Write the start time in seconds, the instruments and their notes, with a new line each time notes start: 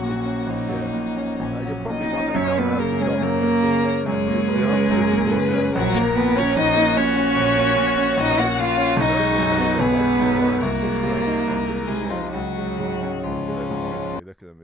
Already playing: grand piano A#1 F#3 C#4, cello A#3, violin F#4
0.00 grand piano A#2
0.25 grand piano C#4
0.47 grand piano A#1, violin D#4
0.68 grand piano F#3
0.93 grand piano A#2
1.16 grand piano C#4
1.39 grand piano A#1, violin C#4
1.65 grand piano F#3
1.89 grand piano A#2, cello D#4, violin D#5
2.12 grand piano C#4
2.34 grand piano F#2, cello C#4, violin C#5
2.58 grand piano A#3, cello B3, violin B4
2.79 grand piano C#3, cello A#3, violin A#4
2.99 cello G#3, grand piano C#4, violin G#4
3.20 grand piano F#2, cello A#3, violin A#4
3.42 grand piano A#3
3.63 grand piano C#3
3.85 grand piano C#4
4.04 grand piano F#2, cello G#3, violin G#4 C#5
4.28 grand piano A#3
4.48 grand piano C#3, violin B4
4.69 grand piano C#4
4.91 grand piano F#2, violin A#4
5.11 grand piano A#3
5.31 grand piano C#3, violin B4
5.53 grand piano C#4
5.74 grand piano A#1, cello F#3, violin F#4 A#4
5.95 cello A#3, grand piano A#3, violin A#4
6.14 grand piano A#2, cello B3, violin B4
6.36 cello C#4, grand piano C#4, violin C#5
6.57 grand piano A#1, cello D#4, violin F#4 D#5
6.76 grand piano A#3
6.96 grand piano A#2, cello C#4, violin C#5
7.16 grand piano C#4
7.36 grand piano A#1
7.56 grand piano A#3
7.77 grand piano A#2
7.97 grand piano C#4
8.17 grand piano A#1, cello D#4, violin D#5
8.39 grand piano A#3, cello F#4, violin F#5
8.58 grand piano A#2, cello F4, violin F5
8.77 grand piano C#4
8.97 grand piano B1, cello D#4, violin F#4 D#5
9.18 grand piano G#3
9.38 grand piano F#2
9.59 grand piano B3
9.79 grand piano B1, cello B3, violin G#4 B4
9.99 grand piano G#3
10.20 grand piano F#2, violin D#4
10.40 grand piano B3
10.61 grand piano C2, cello A#3, violin F#4 A#4
10.82 grand piano G#3
11.02 grand piano C3, violin F4
11.27 grand piano D#4
11.45 grand piano C2, violin D#4
11.68 grand piano G#3
11.87 grand piano C3, cello G#3, violin G#4
12.10 cello F3, grand piano D#4, violin F4
12.32 grand piano C#2, cello F#3, violin C#4 F#4
12.57 grand piano G#3
12.79 grand piano G#2
13.02 grand piano C#4
13.23 grand piano C#2, cello F3, violin C#4 F4
13.48 grand piano G#3
13.70 grand piano G#2
13.92 grand piano C#4
14.13 grand piano C#2, violin A#3